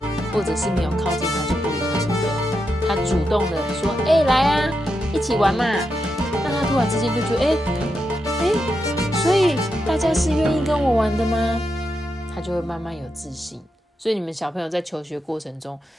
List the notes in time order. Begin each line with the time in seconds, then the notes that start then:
Already playing: A1 D3 D4 D5
0.03 G4, high conga, low agogo
0.18 G3 G4 A4 G5, cowbell, high conga, low timbale
0.33 D2 F4, cowbell, high conga, low agogo
0.47 A3 A4 A5, cowbell, high conga, low agogo
0.62 C2 F3 F4 F5, cowbell, high conga, low agogo
0.76 D2, cowbell, high conga, low timbale, low agogo
0.91 A3 A4 A5, cowbell, high conga
1.06 F4, cowbell, high conga, low agogo
1.20 D4 A4 D5 D6, high conga
1.35 cowbell, high conga, low timbale, low agogo
1.49 E2 A#3 A#4 D5 A#5, high conga, low agogo
1.64 G3 G4 A#4 G5, cowbell, high conga, low conga, low agogo
1.79 D3 D4 D5, high conga
1.94 A1 A#4, cowbell, high conga, low timbale, low agogo
2.08 G3 G4 A4 G5, high conga
2.23 D3 D4 D5, cowbell, high conga, low agogo
2.38 A4, high conga, low agogo
2.52 G3 G4 G5, cowbell, high conga, low timbale
2.67 D2 A4, cowbell, high conga, low agogo
2.82 A3 A4 A5, cowbell, high conga, low agogo
2.96 C2 F3 F4 F5, cowbell, high conga, low agogo
3.10 D2, cowbell, high conga, low timbale, low agogo
3.25 A3 A4 A5, cowbell, high conga
3.40 F4, cowbell, high conga, low agogo, long guiro
3.55 D4 A4 D5 D6, high conga
3.69 cowbell, high conga, low timbale, low agogo, short guiro
3.83 E2 A#3 A#4 D5 A#5, high conga, low agogo, short guiro
3.99 G3 G4 G5, cowbell, high conga, low conga, low agogo, long guiro
4.13 D3 D4 D5, high conga
4.28 A1 A#4, cowbell, high conga, low timbale, low agogo, short guiro
4.42 G3 G4 A4 G5, high conga, short guiro
4.57 D3 D4 D5, cowbell, high conga, low agogo, long guiro
4.72 high conga, low agogo
4.86 G3 G4 G5, cowbell, high conga, low timbale, short guiro
5.01 D2, cowbell, high conga, low agogo, short guiro
5.15 A3 A4 A5, cowbell, high conga, low agogo, long guiro
5.30 C2 F3 F4 F5, cowbell, high conga, low agogo
5.44 D2, cowbell, high conga, low timbale, low agogo, short guiro
5.59 A3 A4 A5, cowbell, high conga, short guiro
5.73 F4, cowbell, high conga, low agogo, long guiro
5.89 D4 A4 D5 D6, high conga
6.03 cowbell, high conga, low timbale, low agogo, short guiro
6.18 E2 A#3 A#4 C5 A#5, high conga, low agogo, short guiro
6.33 G3 G4 A#4 G5, cowbell, high conga, low conga, low agogo, long guiro
6.48 D3 D4 A#4 D5, high conga, low conga
6.62 A1 G4, cowbell, high conga, low timbale, low agogo, short guiro
6.78 G3 G4 A4 G5, high conga, short guiro
6.92 D3 D4 D5, cowbell, high conga, low agogo, long guiro
7.07 A4, high conga, low agogo
7.21 G3 G4 G5, cowbell, high conga, low timbale, short guiro
7.36 D2 D5, cowbell, high conga, low agogo, short guiro
7.51 A3 A4 A5, cowbell, high conga, low agogo, long guiro
7.66 C2 F3 F4 F5, cowbell, high conga, low agogo
7.75 high conga
7.80 D2, cowbell, low timbale, low agogo, short guiro
7.86 low conga
7.95 A3 A4 A5, cowbell, low conga, short guiro
8.10 F4, cowbell, high conga, low agogo, long guiro
8.25 D4 A4 D5 D6, high conga
8.39 cowbell, high conga, low timbale, low agogo, short guiro
8.53 E2 A#3 A#4 C5 A#5, high conga, low agogo, short guiro
8.68 G3 G4 A#4 G5, cowbell, high conga, low conga, low agogo, long guiro
8.83 D3 D4 A#4 D5, high conga
8.98 A1 A#4, cowbell, high conga, low timbale, low agogo, short guiro
9.13 G3 G4 A4 G5, high conga, short guiro
9.27 D3 D4 D5, cowbell, high conga, low agogo, long guiro
9.42 G4, high conga, low agogo
9.57 G3 G4 A4 G5, cowbell, high conga, low timbale, short guiro
9.72 D2 F4, cowbell, high conga, low agogo, short guiro
9.86 A3 A4 A5, cowbell, high conga, low agogo, long guiro
10.01 C2 F3 F4 F5, cowbell, high conga, low agogo
10.15 D2, cowbell, high conga, low timbale, low agogo, short guiro
10.30 A3 A4 A5, cowbell, high conga, short guiro
10.45 D2 D3 A3 C4 D4 F4 A4, low bongo, low conga, low timbale, long guiro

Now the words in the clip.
或者是没有靠近他就不理他，对不对？他主动的说：“哎，来啊，一起玩嘛。”那他突然之间就觉得，哎。哎，所以大家是愿意跟我玩的吗？他就会慢慢有自信。所以你们小朋友在求学过程中，